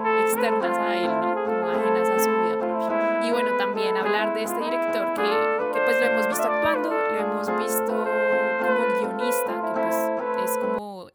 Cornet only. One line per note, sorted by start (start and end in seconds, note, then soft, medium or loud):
0.04 0.36 A4 loud
0.34 0.50 B4 medium
0.48 0.63 A4 medium
0.61 1.07 F4 loud
1.06 1.23 E4 medium
1.21 1.34 F4 medium
1.36 1.49 G#4 medium
1.48 1.64 A4 medium
1.63 1.81 G#4 medium
1.79 2.61 A4 loud
2.62 2.76 F4 medium
2.75 2.89 E4 medium
2.90 3.35 E4 medium
3.33 3.75 B4 medium
3.75 4.01 A4 medium
4.04 4.17 G#4 medium
4.18 4.49 E4 medium
4.47 4.60 F4 medium
4.60 5.13 E4 medium
5.18 5.33 G#4 loud
5.32 5.60 A4 loud
5.59 5.74 B4 medium
5.74 6.34 C5 loud
6.32 6.40 D5 medium
6.39 6.50 E5 medium
6.48 6.77 D5 loud
6.76 6.90 B4 medium
6.90 7.21 A4 medium
7.20 7.46 G#4 medium
7.47 7.63 G#4 medium
7.62 7.91 A4 medium
7.89 8.03 B4 medium
8.06 8.64 C5 medium
8.63 9.05 B4 loud
9.20 9.45 B4 medium
9.49 9.61 F4 medium
9.62 9.75 E4 medium
9.76 10.22 E4 medium
10.21 10.79 B4 medium